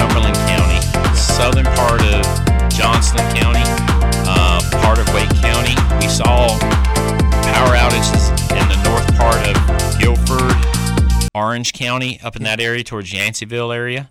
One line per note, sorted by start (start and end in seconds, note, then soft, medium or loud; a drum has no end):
0.00 0.19 A1 loud
0.00 0.17 A3 loud
0.00 0.17 E4 medium
0.00 0.17 G4 medium
0.00 0.17 A4 medium
0.00 0.56 A4 medium
0.00 0.17 C5 medium
0.00 0.17 E5 loud
0.00 0.56 G5 medium
0.00 0.56 C6 medium
0.11 kick loud
0.11 clap loud
0.11 closed hi-hat medium
0.11 shaker soft
0.23 0.55 A1 loud
0.23 0.55 A3 medium
0.23 0.55 E4 medium
0.23 0.55 G4 medium
0.23 0.55 A4 medium
0.23 0.55 C5 medium
0.23 0.55 E5 loud
0.23 closed hi-hat medium
0.34 open hi-hat loud
0.34 shaker medium
0.47 closed hi-hat soft
0.47 shaker soft
0.58 0.90 F1 loud
0.58 0.76 F3 medium
0.58 0.76 F4 medium
0.58 0.76 G4 medium
0.58 0.76 A4 medium
0.58 0.76 C5 medium
0.58 0.76 E5 medium
0.58 2.45 F5 medium
0.58 2.45 E6 medium
0.58 2.45 G6 medium
0.58 2.45 A6 loud
0.58 kick loud
0.58 closed hi-hat medium
0.58 crash medium
0.58 shaker soft
0.70 closed hi-hat medium
0.82 open hi-hat loud
0.82 shaker medium
0.94 1.03 F1 loud
0.94 1.04 F3 medium
0.94 1.04 F4 medium
0.94 1.04 G4 medium
0.94 1.04 A4 medium
0.94 1.04 C5 medium
0.94 1.04 E5 medium
0.94 finger snap medium
0.94 shaker soft
1.05 kick loud
1.05 clap loud
1.05 closed hi-hat medium
1.05 shaker soft
1.18 finger snap medium
1.18 open hi-hat medium
1.29 1.61 F1 loud
1.29 1.40 F3 loud
1.29 1.40 F4 loud
1.29 1.40 G4 medium
1.29 1.40 A4 medium
1.29 1.40 C5 medium
1.29 1.40 D5 loud
1.29 open hi-hat loud
1.29 shaker medium
1.41 closed hi-hat soft
1.41 shaker soft
1.53 kick loud
1.53 closed hi-hat medium
1.53 shaker soft
1.65 1.84 F1 medium
1.65 1.82 F3 medium
1.65 1.82 F4 medium
1.65 1.82 G4 medium
1.65 1.82 A4 medium
1.65 1.82 C5 medium
1.65 1.82 E5 loud
1.65 closed hi-hat medium
1.76 open hi-hat loud
1.76 shaker medium
1.89 2.08 F1 medium
1.89 finger snap medium
1.89 shaker soft
2.00 kick loud
2.00 clap loud
2.00 closed hi-hat medium
2.00 shaker soft
2.12 2.44 F1 loud
2.12 2.29 F3 medium
2.12 2.29 F4 medium
2.12 2.29 G4 medium
2.12 2.29 A4 medium
2.12 2.29 C5 medium
2.12 2.29 E5 medium
2.12 closed hi-hat medium
2.23 open hi-hat loud
2.23 shaker medium
2.36 closed hi-hat soft
2.36 shaker soft
2.47 2.79 A#1 loud
2.47 2.65 A#3 medium
2.47 2.65 F4 medium
2.47 2.65 G4 medium
2.47 4.34 A#4 medium
2.47 2.65 A#4 medium
2.47 2.65 D5 medium
2.47 2.65 F5 medium
2.47 4.34 G5 medium
2.47 4.34 D6 loud
2.47 kick loud
2.47 closed hi-hat medium
2.47 shaker soft
2.59 closed hi-hat medium
2.71 open hi-hat loud
2.71 shaker medium
2.83 2.92 A#1 loud
2.83 2.93 A#3 medium
2.83 2.93 F4 medium
2.83 2.93 G4 medium
2.83 2.93 A#4 medium
2.83 2.93 D5 medium
2.83 2.93 F5 medium
2.83 finger snap medium
2.83 shaker soft
2.94 kick loud
2.94 clap loud
2.94 closed hi-hat medium
2.94 shaker soft
3.07 finger snap medium
3.07 closed hi-hat soft
3.18 3.50 A#1 loud
3.18 3.29 A#3 loud
3.18 3.29 F4 medium
3.18 3.29 G4 medium
3.18 3.29 A#4 medium
3.18 3.29 D5 medium
3.18 3.29 F5 loud
3.18 clap soft
3.18 open hi-hat loud
3.18 shaker medium
3.30 closed hi-hat soft
3.30 shaker soft
3.42 kick loud
3.42 closed hi-hat medium
3.42 shaker soft
3.54 3.73 A#1 medium
3.54 3.71 A#3 loud
3.54 3.71 F4 medium
3.54 3.71 G4 medium
3.54 3.71 A#4 medium
3.54 3.71 D5 medium
3.54 3.71 F5 loud
3.54 open hi-hat medium
3.65 open hi-hat loud
3.65 shaker medium
3.78 3.97 A#1 medium
3.78 finger snap medium
3.78 closed hi-hat soft
3.78 shaker soft
3.89 kick loud
3.89 clap loud
3.89 closed hi-hat medium
3.89 shaker soft
4.01 4.33 A#1 loud
4.01 4.18 A#3 medium
4.01 4.18 F4 medium
4.01 4.18 G4 medium
4.01 4.18 A#4 medium
4.01 4.18 D5 medium
4.01 4.18 F5 medium
4.01 closed hi-hat medium
4.12 open hi-hat loud
4.12 shaker medium
4.25 closed hi-hat soft
4.25 shaker soft
4.36 4.54 F3 medium
4.36 4.54 F4 medium
4.36 4.54 G4 medium
4.36 4.54 A4 medium
4.36 4.54 C5 medium
4.36 4.54 E5 medium
4.36 6.00 F5 medium
4.36 6.00 E6 medium
4.36 6.00 G6 medium
4.36 6.00 A6 loud
4.36 kick loud
4.36 closed hi-hat medium
4.36 shaker soft
4.49 closed hi-hat medium
4.60 open hi-hat loud
4.60 shaker medium
4.72 4.81 F1 loud
4.72 4.82 F3 medium
4.72 4.82 F4 medium
4.72 4.82 G4 medium
4.72 4.82 A4 medium
4.72 4.82 C5 medium
4.72 4.82 E5 medium
4.72 finger snap medium
4.72 shaker soft
4.83 kick loud
4.83 clap loud
4.83 closed hi-hat medium
4.83 shaker soft
4.96 finger snap medium
4.96 open hi-hat medium
5.07 5.39 F1 loud
5.07 5.18 F3 loud
5.07 5.18 F4 medium
5.07 5.18 G4 medium
5.07 5.18 A4 medium
5.07 5.18 C5 medium
5.07 5.18 D5 loud
5.07 open hi-hat loud
5.07 shaker medium
5.19 closed hi-hat soft
5.19 shaker soft
5.30 kick loud
5.30 closed hi-hat medium
5.30 shaker soft
5.43 5.62 F1 medium
5.43 5.60 F3 loud
5.43 5.60 F4 medium
5.43 5.60 G4 medium
5.43 5.60 A4 medium
5.43 5.60 C5 medium
5.43 5.60 E5 loud
5.43 closed hi-hat medium
5.54 open hi-hat loud
5.54 shaker medium
5.66 5.85 F1 medium
5.66 finger snap medium
5.66 closed hi-hat soft
5.66 shaker soft
5.78 kick loud
5.78 clap loud
5.78 closed hi-hat medium
5.78 shaker soft
5.90 6.22 A1 loud
5.90 6.07 A3 medium
5.90 6.07 E4 medium
5.90 6.07 G4 medium
5.90 6.07 A4 medium
5.90 6.07 C5 medium
5.90 6.07 E5 medium
5.90 closed hi-hat medium
6.01 8.12 A4 medium
6.01 8.12 G5 medium
6.01 8.12 C6 medium
6.01 open hi-hat loud
6.01 shaker medium
6.14 closed hi-hat soft
6.14 shaker soft
6.25 6.57 A1 loud
6.25 6.43 A3 medium
6.25 6.43 E4 medium
6.25 6.43 G4 medium
6.25 6.43 A4 medium
6.25 6.43 C5 medium
6.25 6.43 E5 medium
6.25 kick loud
6.25 closed hi-hat medium
6.25 shaker soft
6.37 closed hi-hat soft
6.49 open hi-hat loud
6.49 shaker medium
6.61 6.70 A1 loud
6.61 6.71 A3 medium
6.61 6.71 E4 medium
6.61 6.71 G4 medium
6.61 6.71 A4 medium
6.61 6.71 C5 medium
6.61 6.71 E5 medium
6.61 finger snap medium
6.61 shaker soft
6.72 kick loud
6.72 clap loud
6.72 closed hi-hat medium
6.72 shaker soft
6.85 finger snap medium
6.85 closed hi-hat soft
6.96 7.28 A1 loud
6.96 7.07 A3 loud
6.96 7.07 E4 medium
6.96 7.07 G4 medium
6.96 7.07 A4 medium
6.96 7.07 C5 medium
6.96 7.07 D5 loud
6.96 clap soft
6.96 open hi-hat loud
6.96 shaker medium
7.08 closed hi-hat soft
7.08 shaker soft
7.19 kick loud
7.19 closed hi-hat medium
7.19 shaker soft
7.32 7.51 A1 medium
7.32 7.49 A3 medium
7.32 7.49 E4 medium
7.32 7.49 G4 medium
7.32 7.49 A4 medium
7.32 7.49 C5 medium
7.32 7.49 E5 loud
7.32 open hi-hat medium
7.43 open hi-hat loud
7.43 shaker medium
7.55 7.74 A1 medium
7.55 7.72 A3 medium
7.55 7.72 E4 medium
7.55 7.72 G4 medium
7.55 7.72 A4 medium
7.55 7.72 C5 medium
7.55 7.72 E5 loud
7.55 finger snap medium
7.55 closed hi-hat soft
7.55 shaker soft
7.67 kick loud
7.67 clap loud
7.67 closed hi-hat medium
7.67 shaker soft
7.79 8.11 A1 medium
7.79 8.11 A3 medium
7.79 8.11 E4 medium
7.79 8.11 G4 medium
7.79 8.11 A4 medium
7.79 8.11 C5 medium
7.79 8.11 E5 loud
7.79 closed hi-hat medium
7.90 open hi-hat loud
7.90 shaker medium
8.03 closed hi-hat soft
8.03 shaker soft
8.14 8.46 F1 loud
8.14 8.31 F3 medium
8.14 8.31 F4 medium
8.14 8.31 G4 medium
8.14 8.31 A4 medium
8.14 8.32 C5 medium
8.14 8.32 E5 medium
8.14 10.01 F5 medium
8.14 10.01 E6 medium
8.14 10.01 G6 medium
8.14 10.01 A6 loud
8.14 kick loud
8.14 closed hi-hat medium
8.14 shaker soft
8.26 closed hi-hat medium
8.37 open hi-hat loud
8.37 shaker medium
8.50 8.59 F1 medium
8.50 8.60 F3 medium
8.50 8.60 F4 medium
8.50 8.60 G4 medium
8.50 8.60 A4 medium
8.50 8.60 C5 medium
8.50 8.60 E5 medium
8.50 finger snap medium
8.50 shaker soft
8.61 kick loud
8.61 clap loud
8.61 closed hi-hat medium
8.61 shaker soft
8.74 finger snap medium
8.74 open hi-hat medium
8.85 9.17 F1 loud
8.85 8.96 F3 loud
8.85 8.96 F4 medium
8.85 8.96 G4 medium
8.85 8.96 A4 medium
8.85 8.96 C5 medium
8.85 8.96 D5 loud
8.85 open hi-hat loud
8.85 shaker medium
8.97 closed hi-hat soft
8.97 shaker soft
9.08 kick loud
9.08 closed hi-hat medium
9.08 shaker soft
9.21 9.40 F1 medium
9.21 9.38 F3 medium
9.21 9.38 F4 medium
9.21 9.38 G4 medium
9.21 9.38 A4 medium
9.21 9.38 C5 medium
9.21 9.38 E5 loud
9.21 closed hi-hat medium
9.32 open hi-hat loud
9.32 shaker medium
9.44 9.63 F1 medium
9.44 finger snap medium
9.44 closed hi-hat soft
9.44 shaker soft
9.56 kick loud
9.56 clap loud
9.56 closed hi-hat medium
9.56 shaker soft
9.68 10.00 F1 medium
9.68 9.85 F3 medium
9.68 9.85 F4 medium
9.68 9.85 G4 medium
9.68 9.85 A4 medium
9.68 9.85 C5 medium
9.68 9.85 E5 medium
9.68 closed hi-hat medium
9.79 open hi-hat loud
9.79 shaker medium
9.92 closed hi-hat soft
9.92 shaker soft
10.03 10.35 A#1 loud
10.03 11.28 A#4 medium
10.03 11.28 G5 medium
10.03 11.28 D6 medium
10.03 kick loud
10.03 closed hi-hat medium
10.03 shaker soft
10.15 closed hi-hat medium
10.27 open hi-hat loud
10.27 shaker medium
10.39 10.48 A#1 medium
10.39 finger snap medium
10.39 shaker soft
10.50 kick loud
10.50 clap loud
10.50 closed hi-hat medium
10.50 shaker soft
10.63 finger snap medium
10.63 closed hi-hat medium
10.74 11.06 A#1 loud
10.74 clap soft
10.74 open hi-hat loud
10.74 shaker medium
10.86 closed hi-hat soft
10.86 shaker soft
10.97 kick loud
10.97 closed hi-hat medium
10.97 shaker soft
11.10 11.28 A#1 medium
11.10 open hi-hat medium
11.21 open hi-hat loud
11.21 shaker medium